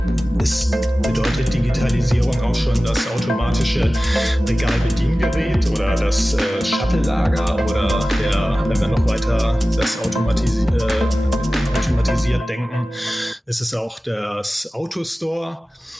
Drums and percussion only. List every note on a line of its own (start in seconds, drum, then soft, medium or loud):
0.08 high conga medium
0.18 closed hi-hat medium
0.18 low conga medium
0.40 kick loud
0.40 high conga medium
0.51 shaker soft
0.61 closed hi-hat medium
0.72 high conga medium
0.83 shaker medium
1.04 closed hi-hat medium
1.04 high conga medium
1.04 shaker medium
1.15 shaker medium
1.25 snare loud
1.46 closed hi-hat medium
1.46 high conga medium
1.46 low conga loud
1.81 high conga loud
1.89 closed hi-hat medium
1.89 low conga medium
2.11 kick loud
2.11 high conga loud
2.22 shaker medium
2.33 closed hi-hat medium
2.44 high conga medium
2.54 shaker medium
2.75 closed hi-hat medium
2.75 high conga medium
2.75 shaker medium
2.87 shaker medium
2.97 snare loud
3.18 closed hi-hat medium
3.18 high conga medium
3.18 low conga loud
3.52 high conga medium
3.61 closed hi-hat medium
3.61 low conga medium
3.83 kick loud
3.83 high conga medium
3.94 shaker medium
4.04 closed hi-hat medium
4.15 high conga medium
4.25 shaker medium
4.47 closed hi-hat medium
4.47 high conga medium
4.47 shaker medium
4.58 shaker medium
4.69 snare loud
4.90 closed hi-hat medium
4.90 high conga medium
4.90 low conga medium
5.22 high conga medium
5.33 closed hi-hat medium
5.33 low conga medium
5.54 kick loud
5.54 high conga medium
5.66 shaker medium
5.76 closed hi-hat medium
5.87 high conga medium
5.97 shaker medium
6.18 closed hi-hat medium
6.18 high conga medium
6.18 shaker medium
6.30 shaker medium
6.40 snare loud
6.61 closed hi-hat medium
6.61 high conga medium
6.61 low conga medium
6.94 high conga medium
7.04 open hi-hat medium
7.04 low conga medium
7.25 kick loud
7.25 high conga medium
7.37 shaker medium
7.47 closed hi-hat medium
7.59 high conga medium
7.68 shaker medium
7.90 closed hi-hat medium
7.90 high conga medium
7.90 shaker soft
8.01 shaker medium
8.11 snare loud
8.32 closed hi-hat medium
8.32 high conga medium
8.32 low conga medium
8.65 high conga medium
8.75 open hi-hat medium
8.75 low conga medium
8.97 kick loud
8.97 high conga medium
9.08 shaker soft
9.18 closed hi-hat medium
9.30 high conga medium
9.39 shaker soft
9.61 closed hi-hat medium
9.61 high conga medium
9.61 shaker soft
9.72 shaker medium
9.82 snare loud
10.04 closed hi-hat medium
10.04 high conga medium
10.04 low conga loud
10.36 high conga medium
10.46 open hi-hat medium
10.46 low conga loud
10.68 kick loud
10.68 high conga medium
10.79 shaker soft
10.90 snare medium
10.90 closed hi-hat medium
11.01 high conga medium
11.11 shaker medium
11.32 closed hi-hat medium
11.32 high conga medium
11.32 shaker soft
11.44 shaker soft
11.54 snare loud
11.65 closed hi-hat soft
11.75 snare medium
11.75 closed hi-hat medium
11.75 high conga medium
11.75 low conga loud
11.87 kick medium
12.08 high conga medium
12.18 open hi-hat medium
12.18 low conga medium
12.51 shaker soft
12.82 shaker soft
13.04 shaker soft
13.15 shaker soft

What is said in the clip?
ist bedeutet Digitalisierung auch schon das automatische Regalbediengerät oder das äh, Shuttle-Lager oder der, wenn wir noch weiter das automatisi äh, automatisiert denken, ist es auch das Autostore